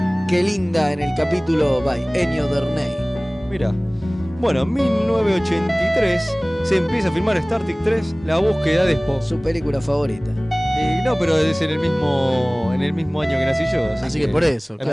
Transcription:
Already playing: F#2 B2 F#3 A3 A5
0.00 D#4
0.26 F#3 A3 D#4
0.57 F#2
0.73 F#3 A3 D#4
1.01 B1 F#5
1.17 E2 E3 B3 D4 G#4 E5
1.35 G#4
1.47 B4
1.60 B1 B3 D4 G#4 D5
1.78 B1 B2 B3 D4 G#4 C#5
1.95 D5
2.07 B3 D4 G#4 D#5
2.21 B1 B3 D4 G#4 E5
2.38 B1 E3 D5
2.67 B3 D4 G#4
2.98 B1 B2
3.15 B3 D4 G#4
3.41 B1
3.58 A1 A2 F#3 C#4 E4
4.01 E2 F#3 C#4 E4
4.18 E2 E3
4.48 F#3 C#4 E4
4.61 E2
4.78 E2 A2 F#3 C#4 E4 C#5
5.21 F#3 C#4 E4 A4
5.39 E2 E3 G#4
5.55 F#3 C#4 E4
5.69 E5
5.82 E2
5.99 A1 A2 G#3 C#4 E4
6.28 C#5
6.41 E2 G#3 C#4 E4 B4
6.59 E2 E3
6.75 G#3 C#4 E4
6.88 A4
7.02 E2
7.19 E2 A2 G#3 C#4 E4
7.48 G#4
7.62 G#3 C#4 E4
7.80 E2 E3
7.96 G#3 C#4 E4
8.22 E2
8.40 D2 D3 A3 F#4 D5
8.83 A1 A3 F#4
9.00 A1 A2
9.29 A3 C#4 F#4
9.43 A1
9.60 A1 D3 A3 C#4 F#4
10.03 A3 C#4 F#4
10.21 A1 A2
10.36 A3 C#4 F#4
10.51 F#5
10.64 C2
10.81 B1 B2 A3 D4 F#4
11.11 D5
11.24 F#2 C#5
11.41 F#2 F#3 A3 D4 F#4
11.70 A3 D4 F#4 B4
11.84 F#2 A3 D4 F#4
12.02 F#2 B2
12.31 A3 D4 F#4 A4
12.62 F#2 F#3
12.78 A3 D4 F#4
13.05 F#2
13.22 E2 E3 G#3 B3 F#4 E5
13.65 B1
13.83 B1 B2 G#3 B3 F#4
14.25 B1 G#3 B3 F#4
14.43 B1 E3

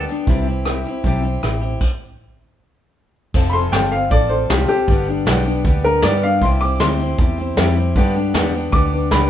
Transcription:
0.08 G3 B3 D4 G4, closed hi-hat
0.27 C2 C3 G3 C4 E4 G4, kick, closed hi-hat
0.47 C4 E4 G4
0.66 G3 C4 E4 G4, cross-stick, closed hi-hat
0.85 E4 G4, closed hi-hat
0.89 C4
1.04 B1 C3 G3 C4 E4 G4, kick, closed hi-hat
1.23 C4 E4 G4
1.42 A1 G3 C4 E4 G4, cross-stick, closed hi-hat
1.61 C4 E4 G4, closed hi-hat
1.81 kick, crash
3.34 F1 F3 C4 F4 A4, kick, crash
3.49 B5 C6
3.54 C4 F4 A4
3.72 G1 F3 C4 F4 A4 G5, snare, closed hi-hat
3.91 C4 F4 A4 F5, closed hi-hat
4.10 A1 F3 C4 F4 A4 D5, kick, closed hi-hat
4.29 C4 F4 A4 C5
4.50 C2 F3 C4 F4 G4 A4, snare, closed hi-hat
4.69 C4 F4 G4 A4, muted fingered electric bass stroke, closed hi-hat
4.88 G1 G2 D3 G3 B3 D4 G4, kick, closed hi-hat
5.08 G3 B3 D4 G4
5.26 B1 G2 D3 G3 B3 D4 G4, snare, closed hi-hat
5.45 G3 B3 D4 G4, closed hi-hat
5.64 D2 G3 B3 D4 G4, kick, closed hi-hat
5.83 G3 B3 D4 G4 A#4
6.02 G2 D3 G3 B3 D4 G4 D5, snare, closed hi-hat
6.22 G3 B3 D4 G4 F5, closed hi-hat
6.41 C2 C3 G3 C4 E4 G4 C6, kick, closed hi-hat
6.61 C4 E4 G4 D6
6.80 D2 C3 G3 C4 E4 G4 C6, snare, closed hi-hat
6.99 C4 E4 G4, closed hi-hat
7.18 E2 G3 C4 E4 G4, kick, closed hi-hat
7.38 C4 E4 G4
7.57 F2 C3 G3 C4 E4 G4, snare, closed hi-hat
7.76 C4 E4 G4, closed hi-hat
7.96 G2 D3 G3 B3 D4 G4, kick, closed hi-hat
8.15 G3 B3 D4 G4
8.34 E2 G2 D3 G3 B3 D4 G4, snare, closed hi-hat
8.54 G3 B3 D4 G4, closed hi-hat
8.72 D2 G3 B3 D4 G4 D6, kick, closed hi-hat
8.92 G3 B3 D4 G4
9.11 C#2 G2 D3 G3 B3 D4 G4 B5, snare, closed hi-hat

